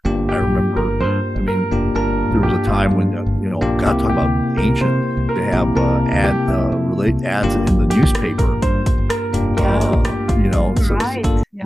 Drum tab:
HH |----------------|----------------|----------------|----------------|
SD |----------------|----------------|----------------|----------------|
BD |----------------|----------------|----------------|----------------|

HH |x-x-x-x-x-x-x-x-|x-x-x-x-x-x-x-x-|
SD |----r-------r---|----r-------r---|
BD |o--o--o-o-o-----|o--o--o-o-o---o-|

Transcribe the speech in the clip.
I remember, I mean, there was a time when uh, you know, God, talk about ancient to have uh, ad uh, relate ads in the newspaper. Yeah. Uh, you know, so, right. so, yeah.